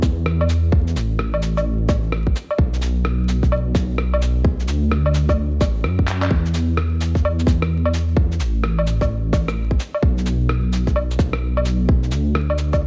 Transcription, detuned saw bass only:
0.02 E2
0.95 A1
2.59 B1
3.75 B1
4.67 D2
5.61 A1
5.84 F#2
6.30 E2
7.47 E2
8.40 A1
10.02 B1
11.19 B1
12.12 D2

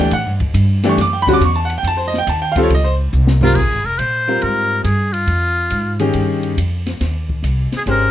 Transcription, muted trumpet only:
3.44 F4
3.55 G#4
3.86 A#4
3.98 C5
4.42 A#4
4.83 G#4
5.13 F4
7.77 G#4
7.91 A#4

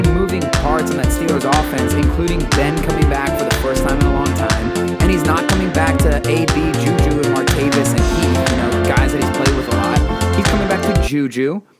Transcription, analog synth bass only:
0.04 F1
0.29 F2
0.54 F1
0.79 F2
1.04 F1
1.28 F2
1.53 F1
1.78 F2
1.90 F2
2.03 D2
2.28 D1
2.52 D2
2.77 D1
3.02 D2
3.27 D1
3.52 D2
3.76 D1
3.89 D1
4.01 F1
4.26 F2
4.51 F1
4.75 F2
5.00 F1
5.25 F2
5.50 F1
5.75 F2
5.87 F2
6.00 A#1
6.24 A#2
6.49 A#1
6.74 A#2
6.99 A#1
7.24 A#2
7.48 A#1
7.73 A#2
7.85 A#2
7.98 F1
8.23 F2
8.48 F1
8.72 F2
8.97 F1
9.22 F2
9.47 F1
9.71 F2
9.84 F2
9.96 F1
10.21 F2
10.46 F1
10.71 F2
10.96 F1

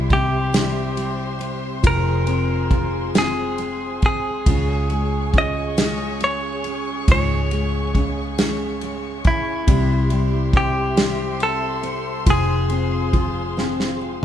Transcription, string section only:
Already playing: G4 C5 E5 C6
1.84 G#4 G#5
4.44 C#5 C#6
9.69 G4 C5 E5 C6
12.27 G#4 F5

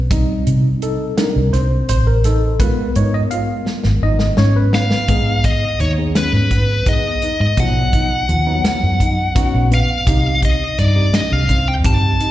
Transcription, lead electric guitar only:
4.75 F5
5.45 D#5
5.81 C#5
6.17 B4
6.89 D#5
7.41 D#5
7.60 F#5
9.74 F5
10.45 D#5
10.79 D5
11.15 D#5
11.33 F5
11.68 G5
11.86 A5

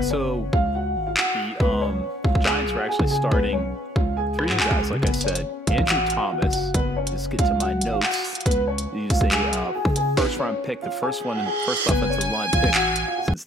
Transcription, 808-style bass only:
Already playing: F#1
0.53 C#2
0.96 G#1
1.60 C#2
2.24 C#2
2.35 C#2
2.67 B1
2.99 C#3
3.32 C#2
3.64 B1
3.96 C#2
4.49 G#2
4.60 C#2
4.71 C#2
4.92 C#3
5.03 F#1
5.67 F#1
5.78 A1
6.42 F#1
6.74 F#1
7.39 C#2
7.82 G#1
8.46 C#2
9.10 C#2
9.21 C#2
9.53 B1
9.85 C#3
11.89 F#1
12.53 F#1
12.64 A1
13.28 F#1

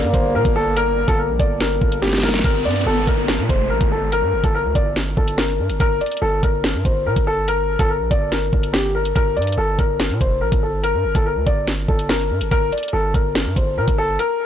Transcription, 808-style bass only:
0.03 G2
0.14 G1
0.35 A#2
0.45 G1
1.08 G1
1.29 A#1
1.40 G1
1.81 G1
2.44 G1
2.65 G2
2.86 G1
3.07 G1
3.39 A#2
3.49 F1
3.70 A1
3.81 G1
4.23 G2
4.33 G1
4.44 G1
4.65 D2
4.75 G1
5.17 G1
5.59 G2
5.70 G1
5.80 G1
6.22 G1
6.43 G1
6.74 G2
6.85 G1
7.06 A#2
7.16 G1
7.79 G1
8.00 A#1
8.11 G1
8.53 G1
9.16 G1
9.37 G2
9.58 G1
9.79 G1
10.10 A#2
10.21 F1
10.42 A1
10.52 G1
10.94 G2
11.05 G1
11.15 G1
11.36 D2
11.47 G1
11.88 G1
12.30 G2
12.41 G1
12.51 G1
12.93 G1
13.14 G1
13.46 G2
13.56 G1
13.77 A#2
13.88 G1

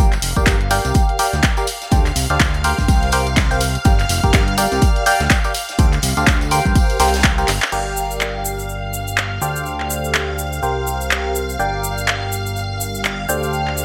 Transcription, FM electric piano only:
0.00 G4 A#4 D5 F5 G5
0.36 G4 A#4 D5 F5 G5
0.71 G4 A#4 D5 F5 G5
1.19 G4 A#4 D5 F5 G5
1.57 G4 A#4 D5 F5 G5
1.92 G4 A4 C5 D5 G5
2.30 G4 A4 C5 D5 F5
2.64 G4 A#4 C5 F5 G5
3.13 G4 A#4 C5 F5 G5
3.51 G4 A#4 C5 F5 G5
3.85 G4 A#4 D5 F5 G5
4.24 G4 A#4 D5 F5 G5
4.58 G4 A#4 D5 F5 G5
5.06 G4 A#4 D5 F5 G5
5.45 G4 A#4 D5 F5 G5
5.79 G4 A4 C5 D5 G5
6.17 G4 A4 C5 D5 F5
6.51 G4 A#4 C5 F5 G5
7.00 G4 A#4 C5 F5 G5
7.38 G4 A#4 C5 F5 G5
7.72 G4 A#4 D5 F5 G5
9.42 G4 A4 C5 D5 G5
10.63 G4 A#4 C5 F5 G5
11.59 G4 A#4 D5 F5 G5
13.29 G4 A4 C5 D5 G5

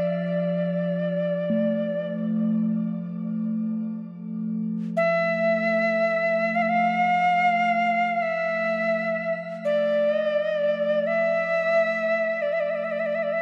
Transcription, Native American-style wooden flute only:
Already playing: D5
4.97 E5
6.55 F5
6.62 E5
6.69 F5
8.22 E5
9.65 D5
10.14 D#5
10.27 D5
10.42 D#5
10.55 D5
11.07 E5
12.42 D5
12.53 E5
12.60 D5
12.70 E5
12.75 D5
12.84 E5
12.92 D5
13.00 E5
13.06 D5
13.15 E5
13.23 D5
13.33 E5

